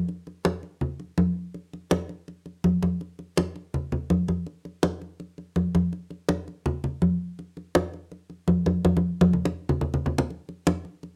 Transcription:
0.09 high conga soft
0.27 high conga soft
0.45 high conga loud
0.63 high conga soft
0.81 high conga soft
0.81 low conga medium
1.00 high conga soft
1.18 high conga medium
1.54 high conga soft
1.73 high conga soft
1.91 high conga loud
2.09 high conga soft
2.28 high conga soft
2.46 high conga soft
2.64 high conga medium
2.83 high conga medium
3.01 high conga soft
3.19 high conga soft
3.37 high conga loud
3.56 high conga soft
3.74 high conga soft
3.74 low conga medium
3.92 high conga soft
3.92 low conga medium
4.10 high conga medium
4.28 high conga medium
4.46 high conga soft
4.65 high conga soft
4.83 high conga loud
5.02 high conga soft
5.20 high conga soft
5.38 high conga soft
5.56 high conga medium
5.75 high conga medium
5.93 high conga soft
6.10 high conga soft
6.29 high conga loud
6.48 high conga soft
6.66 high conga soft
6.66 low conga medium
6.84 high conga soft
6.84 low conga medium
7.02 high conga medium
7.39 high conga soft
7.57 high conga soft
7.75 high conga loud
7.94 high conga soft
8.12 high conga soft
8.30 high conga soft
8.48 high conga medium
8.66 high conga medium
8.85 high conga loud
8.97 high conga medium
9.21 high conga loud
9.33 low conga medium
9.45 high conga medium
9.69 low conga medium
9.81 low conga medium
9.94 low conga medium
10.06 low conga medium
10.18 low conga medium
10.30 high conga soft
10.49 high conga soft
10.67 high conga loud
10.85 high conga soft
11.03 high conga soft

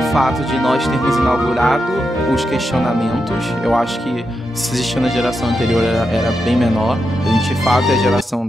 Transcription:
0.00 0.95 D#3 medium
0.00 0.44 A#3 medium
0.00 0.88 A#3 soft
0.00 1.97 A#3 medium
0.00 0.44 D#4 medium
0.00 1.00 D#4 soft
0.00 1.01 D#4 soft
0.00 0.44 A#4 soft
0.00 0.46 A#4 medium
0.00 0.98 A#4 soft
0.00 2.10 A#4 medium
0.00 0.28 G5 medium
0.10 0.18 D#2 soft
0.10 0.17 A#3 soft
0.10 0.18 D4 soft
0.29 0.36 D#2 soft
0.29 0.37 D#2 soft
0.29 0.36 A#3 soft
0.29 0.36 D#4 soft
0.29 0.35 A5 medium
0.46 0.54 D#2 medium
0.46 0.55 D#2 medium
0.46 0.65 A#3 medium
0.46 1.02 A#3 medium
0.46 0.65 D#4 medium
0.46 1.04 D#4 medium
0.46 1.02 G4 medium
0.46 1.02 A#4 medium
0.46 0.83 A#5 medium
0.83 0.92 D#2 soft
0.83 2.07 D3 medium
0.83 0.92 A#3 soft
0.83 0.92 D#4 soft
0.83 1.03 C6 medium
0.90 2.00 A#3 soft
0.94 2.12 F4 soft
0.99 1.10 D2 medium
0.99 1.19 A#3 medium
0.99 1.20 F4 medium
0.99 1.57 F4 soft
0.99 1.97 F4 soft
0.99 2.71 A#4 soft
0.99 1.57 A#4 medium
0.99 1.38 D6 medium
1.03 1.58 A#3 medium
1.03 1.58 A#4 medium
1.21 1.28 D2 soft
1.21 1.28 A#3 soft
1.21 1.29 D#4 soft
1.39 1.47 D2 soft
1.39 1.48 D2 soft
1.39 1.47 A#3 soft
1.39 1.47 F4 soft
1.39 1.45 D#6 medium
1.58 1.66 D2 medium
1.58 1.76 A#3 medium
1.58 2.16 A#3 medium
1.58 2.16 F4 medium
1.58 1.76 F4 medium
1.58 1.78 A4 medium
1.58 2.13 A#4 medium
1.58 1.89 F6 medium
1.78 1.96 A#4 medium
1.95 2.03 D2 soft
1.95 2.04 D2 soft
1.95 2.64 D#3 soft
1.95 2.03 A#3 soft
1.95 2.03 F4 soft
1.95 3.28 C5 medium
2.01 2.66 A#3 soft
2.06 2.61 D#4 soft
2.10 2.32 G3 medium
2.10 2.70 G3 soft
2.10 2.32 D#4 medium
2.10 3.26 D#4 soft
2.10 2.71 G4 soft
2.10 2.72 A#4 soft
2.10 2.49 A#5 medium
2.15 2.22 D#2 medium
2.15 2.23 D#2 medium
2.15 2.73 G3 soft
2.15 2.54 D#4 soft
2.15 2.70 A#4 soft
2.33 2.41 D#2 soft
2.33 2.41 G3 soft
2.33 2.41 D4 soft
2.52 2.60 D#2 soft
2.52 6.43 F3 soft
2.52 2.60 G3 soft
2.52 2.60 D#4 soft
2.52 2.58 A5 medium
2.58 3.24 A3 soft
2.63 3.26 D#4 soft
2.67 2.89 F3 medium
2.67 2.89 D#4 soft
2.67 3.30 D#4 soft
2.67 3.23 F4 soft
2.67 3.31 A4 soft
2.67 3.11 G5 medium
2.71 2.79 F1 medium
2.71 2.79 F2 soft
2.71 3.13 F3 soft
2.71 3.28 A3 soft
2.71 3.29 A4 soft
3.09 3.17 F1 soft
3.09 3.17 F2 soft
3.09 4.25 A#2 soft
3.09 3.17 F3 soft
3.09 3.17 D#4 soft
3.09 3.29 F5 medium
3.15 4.30 A#3 soft
3.19 4.35 D4 soft
3.24 6.68 F4 soft
3.28 3.37 A#1 soft
3.28 3.37 A#2 soft
3.28 3.46 F3 soft
3.28 4.24 F3 soft
3.28 4.26 A#3 soft
3.28 4.26 D4 soft
3.28 3.47 D4 soft
3.28 4.26 D4 soft
3.28 4.14 A#4 soft
3.28 4.26 A#4 soft
3.28 3.86 D5 soft
3.47 3.56 A#1 soft
3.47 3.56 A#2 soft
3.47 3.55 F3 soft
3.47 3.55 C4 soft
3.66 3.75 A#1 soft
3.66 3.75 A#2 soft
3.66 3.74 F3 soft
3.66 3.74 D4 soft
3.86 3.95 A#1 soft
3.86 3.94 A#2 soft
3.86 3.94 G3 medium
4.05 4.25 F3 soft
4.25 4.34 A#1 soft
4.25 4.33 A#2 soft
4.25 5.50 A#2 medium
4.25 4.43 A#3 soft
4.31 5.52 A#3 soft
4.36 5.55 D4 soft
4.40 5.57 A#4 soft
4.40 5.53 D5 medium
4.44 5.54 A#1 soft
4.44 5.54 A#2 soft
4.44 5.53 A#3 medium
4.44 5.53 D4 medium
4.44 6.65 F4 medium
5.02 5.37 F5 medium
5.39 6.61 F2 medium
5.39 5.57 G5 medium
5.44 6.53 A3 soft
5.48 6.66 D#4 soft
5.53 6.69 F2 medium
5.53 7.76 C4 medium
5.53 6.63 C5 soft
5.53 5.95 F5 medium
5.57 6.69 F1 medium
5.57 7.76 A3 medium
5.57 6.65 D#5 medium
5.95 6.02 D#5 medium
6.13 6.50 D5 medium
6.50 7.72 F#2 medium
6.50 6.69 C5 medium
6.55 7.74 A3 medium
6.59 7.69 D4 medium
6.64 7.79 C5 soft
6.68 7.78 F#1 medium
6.68 7.78 F#2 medium
6.68 8.21 D4 medium
6.68 8.21 D5 medium
7.24 7.58 A5 medium
7.60 8.21 G2 medium
7.60 7.79 C6 medium
7.66 8.21 G3 medium
7.70 8.21 D4 medium
7.75 8.21 D5 medium
7.75 8.16 A#5 loud
7.79 8.21 G1 medium
7.79 8.21 G2 medium
7.79 8.21 G3 medium
7.79 8.21 A#3 medium
8.17 8.21 A5 loud

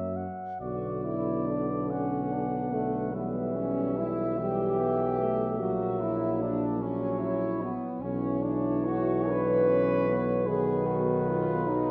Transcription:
0.00 0.26 F#2 soft
0.00 0.26 F#3 soft
0.00 0.28 A#3 soft
0.00 0.18 E5 soft
0.16 0.60 F#5 soft
0.60 5.62 B1 soft
0.60 3.10 D3 soft
0.60 3.15 B3 soft
0.60 1.02 F#4 medium
0.60 1.92 D5 soft
1.04 1.47 E4 medium
1.49 1.91 D4 medium
1.89 2.32 C#4 medium
1.89 3.14 F#5 soft
2.32 2.73 D4 medium
2.73 3.14 A3 medium
3.13 4.37 E3 soft
3.13 4.39 G3 soft
3.13 3.56 B3 soft
3.13 6.65 E5 soft
3.55 3.97 C#4 medium
3.97 4.39 E4 medium
4.38 5.56 E3 medium
4.38 4.79 G3 soft
4.38 5.59 G4 medium
4.79 5.18 B3 soft
5.20 5.61 A3 medium
5.59 7.74 A#1 soft
5.59 6.63 F#3 medium
5.59 6.82 A#3 medium
5.59 5.99 F#4 medium
6.01 6.41 E4 medium
6.42 6.81 D4 medium
6.80 7.72 F#3 medium
6.80 7.74 C#4 soft
6.80 7.21 C#4 medium
6.80 7.73 C#5 soft
7.20 7.59 E4 medium
7.62 8.02 B3 medium
8.00 11.90 B1 medium
8.00 10.50 E3 medium
8.00 8.43 C#4 medium
8.00 9.31 E4 medium
8.00 10.48 C#5 medium
8.43 8.86 D4 medium
8.85 9.29 F#4 medium
9.29 9.70 D4 soft
9.29 10.29 B4 loud
9.69 10.07 C#4 medium
10.08 10.47 B3 medium
10.46 11.69 D#3 medium
10.46 11.64 B3 medium
10.46 10.86 G#4 medium
10.46 11.90 B4 medium
10.86 11.27 F#4 medium
11.28 11.67 F4 medium
11.67 11.90 F#3 medium
11.67 11.90 D#4 soft
11.67 11.90 D#4 medium

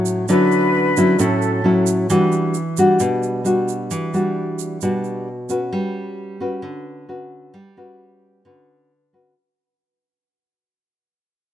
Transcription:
0.00 0.26 A2 medium
0.00 0.25 F#3 medium
0.00 0.25 C#4 medium
0.00 0.25 E4 medium
0.06 shaker medium
0.28 1.17 D3 medium
0.28 0.93 F#3 medium
0.28 0.93 C#4 medium
0.28 0.93 E4 medium
0.28 1.15 B4 loud
0.28 shaker medium
0.52 shaker soft
0.97 1.16 F#3 medium
0.97 1.16 C#4 medium
0.97 1.16 E4 medium
0.97 shaker medium
1.18 2.08 A2 medium
1.18 1.61 F#3 medium
1.18 1.61 C#4 medium
1.18 1.62 E4 medium
1.18 1.86 A4 medium
1.18 shaker medium
1.42 shaker soft
1.64 2.08 F#3 medium
1.64 2.08 C#4 medium
1.64 2.08 E4 medium
1.86 shaker medium
2.10 2.98 E3 medium
2.10 2.55 G3 medium
2.10 2.55 D4 medium
2.10 2.55 F#4 medium
2.10 shaker medium
2.32 shaker soft
2.54 shaker soft
2.77 3.42 G3 medium
2.77 3.43 D4 medium
2.77 3.43 F#4 medium
2.77 shaker medium
2.99 3.89 B2 medium
2.99 shaker medium
3.23 shaker soft
3.44 4.10 G3 medium
3.44 4.10 D4 medium
3.44 4.10 F#4 medium
3.44 shaker medium
3.68 shaker medium
3.91 4.80 E3 medium
3.91 shaker medium
4.14 4.78 G3 medium
4.14 4.79 D4 medium
4.14 4.79 F#4 medium
4.14 shaker soft
4.59 shaker medium
4.81 5.71 B2 medium
4.81 5.27 G3 medium
4.81 5.28 D4 medium
4.81 5.28 F#4 medium
4.81 shaker medium
5.04 shaker soft
5.49 6.37 C#4 medium
5.49 6.37 F#4 medium
5.49 6.38 B4 medium
5.49 shaker medium
5.72 6.61 G3 medium
6.40 7.05 C#4 medium
6.40 7.05 F#4 medium
6.40 7.06 B4 medium
6.62 7.52 D3 medium
7.09 7.54 C#4 medium
7.09 7.54 F#4 soft
7.09 7.54 B4 medium
7.54 8.43 G3 medium
7.77 8.42 C#4 medium
7.77 8.42 F#4 medium
7.77 8.42 B4 medium
8.45 9.34 D3 medium
8.45 8.91 C#4 soft
8.45 8.91 F#4 soft
8.45 8.91 B4 medium
9.13 9.32 C#4 medium
9.13 9.33 F#4 soft
9.13 9.33 B4 medium

